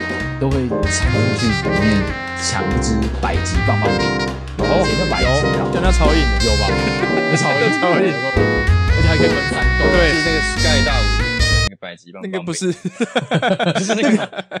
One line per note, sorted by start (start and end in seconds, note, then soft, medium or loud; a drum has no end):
0.00 0.17 F2 medium
0.00 0.52 D#4 medium
0.00 snare soft
0.09 snare soft
0.09 ride soft
0.20 0.49 C2 medium
0.20 ride medium
0.51 0.80 E2 medium
0.51 cross-stick soft
0.51 hi-hat pedal soft
0.51 ride medium
0.70 0.81 D#3 medium
0.70 0.81 G#3 medium
0.70 0.81 D4 medium
0.70 0.82 G4 medium
0.70 0.82 C5 medium
0.83 1.42 F2 medium
0.83 1.08 D#4 medium
0.83 ride medium
1.02 kick medium
1.02 ride medium
1.06 1.36 F4 loud
1.13 1.32 D#3 medium
1.13 1.32 G#3 soft
1.13 1.32 D4 soft
1.13 1.32 G4 soft
1.13 1.32 C5 medium
1.13 hi-hat pedal soft
1.34 ride soft
1.38 1.51 G#4 medium
1.44 2.05 C2 medium
1.44 ride soft
1.49 1.62 G4 medium
1.62 2.06 D#3 medium
1.62 2.05 G#3 medium
1.62 2.06 D4 medium
1.62 1.71 F4 medium
1.62 2.06 G4 medium
1.62 2.06 C5 medium
1.62 ride soft
1.69 1.79 G4 medium
1.76 cross-stick medium
1.76 hi-hat pedal medium
1.76 ride soft
1.80 2.02 D#4 medium
1.96 ride soft
2.01 2.12 D4 medium
2.07 2.68 F2 medium
2.07 3.04 C4 medium
2.07 ride soft
2.27 ride soft
2.39 hi-hat pedal soft
2.39 ride soft
2.59 3.00 D3 medium
2.59 3.00 G3 soft
2.59 3.01 C4 medium
2.59 3.00 F4 soft
2.59 3.01 A#4 medium
2.71 3.31 C2 medium
2.71 ride medium
3.02 cross-stick medium
3.02 hi-hat pedal medium
3.02 ride medium
3.13 snare soft
3.22 snare soft
3.22 ride soft
3.33 3.63 F2 medium
3.33 3.57 D#4 medium
3.33 snare soft
3.33 ride soft
3.54 3.89 G4 medium
3.54 kick medium
3.54 ride medium
3.65 3.94 D#2 medium
3.65 hi-hat pedal soft
3.84 4.25 D3 medium
3.84 4.25 G3 medium
3.84 4.25 C4 medium
3.84 4.26 F4 medium
3.84 4.26 A#4 medium
3.84 3.98 C5 medium
3.84 ride medium
3.96 4.56 C2 medium
3.96 4.16 A#4 medium
4.19 4.24 A#4 medium
4.27 cross-stick medium
4.27 hi-hat pedal soft
4.27 ride medium
4.47 ride soft
4.59 5.19 A#1 medium
4.59 5.07 D#3 medium
4.59 5.07 G#3 medium
4.59 5.07 D4 medium
4.59 5.07 G4 medium
4.59 5.07 C5 medium
4.59 ride soft
4.63 4.80 A#4 medium
4.84 5.15 C5 medium
4.90 hi-hat pedal soft
4.90 ride medium
5.10 5.27 F5 medium
5.10 ride soft
5.21 5.82 C2 medium
5.21 5.43 D#5 medium
5.21 ride medium
5.41 5.82 D3 medium
5.41 5.83 G3 medium
5.41 5.83 C4 medium
5.41 5.83 F4 medium
5.41 5.83 A#4 medium
5.41 5.54 D#5 medium
5.53 cross-stick medium
5.53 hi-hat pedal medium
5.53 ride medium
5.64 snare soft
5.73 snare soft
5.73 ride soft
5.84 6.44 A#1 medium
5.84 ride medium
5.88 6.05 F4 medium
6.04 6.36 G4 medium
6.04 snare medium
6.04 ride medium
6.16 hi-hat pedal medium
6.36 6.71 C5 loud
6.36 ride soft
6.47 7.07 C2 medium
6.47 ride soft
6.67 7.09 D3 medium
6.67 7.08 G3 medium
6.67 7.09 C4 medium
6.67 7.09 F4 medium
6.67 7.03 F4 medium
6.67 7.09 A#4 medium
6.78 cross-stick medium
6.78 hi-hat pedal medium
6.78 ride medium
6.99 8.01 G4 medium
6.99 ride soft
7.09 7.28 E3 medium
7.09 7.28 A#3 medium
7.09 7.28 C#4 soft
7.09 7.29 D#4 soft
7.09 7.29 G4 medium
7.94 8.04 E3 medium
7.94 8.04 A#3 medium
7.94 8.04 C#4 medium
7.94 8.05 D#4 soft
7.94 8.05 G4 medium
8.01 8.08 F#4 medium
8.07 8.40 G4 medium
8.36 8.67 G#2 medium
8.36 8.54 F3 medium
8.36 8.55 A#3 medium
8.36 8.55 D#4 medium
8.36 8.70 F#4 medium
8.36 8.55 G#4 medium
8.36 8.55 B4 medium
8.36 ride medium
8.57 kick soft
8.67 8.98 F2 medium
8.67 8.91 G#4 medium
8.67 hi-hat pedal soft
8.67 ride medium
8.88 9.33 B4 medium
8.88 kick medium
8.88 crash medium
9.00 9.30 D#2 medium
9.19 9.30 F3 medium
9.19 9.30 A#3 medium
9.19 9.30 D#4 medium
9.19 9.30 G#4 medium
9.19 9.30 B4 medium
9.19 snare soft
9.30 9.49 C#2 medium
9.30 9.52 F#4 medium
9.30 hi-hat pedal medium
9.30 ride medium
9.51 10.53 F#4 medium
9.51 muted upright bass stroke soft
9.51 snare soft
9.62 9.93 B1 medium
9.62 ride medium
9.83 9.93 D#3 medium
9.83 9.93 G#3 medium
9.83 9.94 C#4 medium
9.83 9.94 F#4 medium
9.83 9.93 A#4 medium
9.94 10.13 A#1 medium
9.94 hi-hat pedal medium
9.94 ride medium
10.13 muted upright bass stroke soft
10.13 ride medium
10.25 10.55 G#1 medium
10.56 10.87 F#1 medium
10.56 10.91 A#4 loud
10.56 hi-hat pedal medium
10.56 ride medium
10.76 ride soft
10.87 11.18 G#1 medium
10.87 11.22 G#4 loud
10.87 ride medium
11.19 11.50 A#1 medium
11.19 11.39 B4 medium
11.19 hi-hat pedal soft
11.19 ride medium
11.39 11.68 D#5 loud
11.39 kick medium
11.39 crash medium
11.51 11.68 B1 medium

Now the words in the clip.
都会冲进去里面抢一支百吉棒棒冰，以前叫百吉啊，跟它超硬的，有吧？那超硬，超硬，有够硬。而且还可以分三段，对，是那个 Sky 大舞厅的那个百吉棒棒， 那个不是，不是那个，